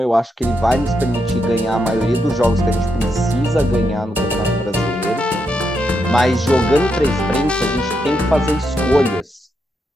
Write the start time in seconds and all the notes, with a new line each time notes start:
0.42 F1 F3 F4 F5, high conga, maracas
0.57 high conga, maracas
0.71 A3 A4 C5, high conga, claves, maracas
0.86 A#1 F3 F4 F5, high conga, maracas
1.00 high conga, maracas
1.14 A#3 A#4 D5, high conga, claves, maracas
1.28 G1, high conga, maracas
1.43 A#3 A#4 D5, high conga, maracas
1.57 high conga, claves, maracas
1.71 F3 F4 F5, high conga, maracas
1.86 A#3 A#4 D5, high conga, maracas
2.00 A#1 A#3 A#4 D5, high conga, maracas
2.15 high conga, claves, maracas
2.29 G1 A#3 A#4 D5, high conga, maracas
2.43 F1, high conga, claves, maracas
2.58 F3 F4 F5, high conga, maracas
2.72 F3 F4 F5, high conga, maracas
2.87 high conga, maracas
3.01 A3 A4 C5, high conga, claves, maracas
3.15 A#1 F3 F4 F5, high conga, maracas
3.30 high conga, maracas
3.44 A#3 A#4 D5, high conga, claves, maracas
3.59 G1, high conga, maracas
3.73 A#3 A#4 D5, high conga, maracas
4.16 G1 G4 A#4 D5, high conga, claves, maracas
4.31 G1 G4 A#4 D5, high conga, claves, maracas
4.45 A#1 G4 A#4 D5, high conga, claves, maracas
4.74 A#1 F4 G4 A#4 D5, high conga, claves, maracas
5.02 F3 F4 F5, high bongo, high conga, maracas
5.17 A4, high bongo, high conga, maracas
5.31 A3 A4 C5, high bongo, high conga, claves, maracas
5.46 C2 D5, high conga, maracas
5.60 F3 F4 F5, high bongo, high conga, maracas
5.75 A3 A4 C5, high bongo, high conga, claves, maracas
5.89 F2, high bongo, low bongo, high conga, maracas
6.03 F3 F4 C5 F5, high bongo, high conga, maracas
6.18 high bongo, high conga, claves, maracas
6.33 A#3 A#4 C5, high bongo, high conga, maracas
6.46 A#3 A4 A#4 C5, high bongo, high conga, maracas
6.61 C2 F3 F4 F5, high conga, maracas
6.76 G4, high bongo, high conga, claves, maracas
6.90 A#3 F4 A#4 C5, high bongo, high conga, maracas
7.04 G1 D4, high bongo, low bongo, high conga, claves, maracas
7.18 G3 G4 G5, high bongo, maracas
7.33 G3 D4 G4 G5, high bongo, maracas
7.47 G4, high bongo, high conga, maracas
7.62 B3 B4 D5, high bongo, high conga, claves, maracas
7.76 D2 B4, high conga, maracas
7.90 G3 G4 G5, high bongo, high conga, maracas
8.05 B3 A4 B4 D5, high bongo, high conga, claves, maracas
8.19 C2, high bongo, low bongo, high conga, maracas
8.34 G3 G4 A4 G5, high bongo, high conga, maracas
8.48 high bongo, high conga, claves, maracas
8.62 C4 C5 E5, high bongo, high conga, maracas
8.77 C4 G4 C5 E5, high bongo, high conga, maracas
8.91 G2 G3 G4 G5, high conga, maracas
9.05 F4, high bongo, high conga, claves, maracas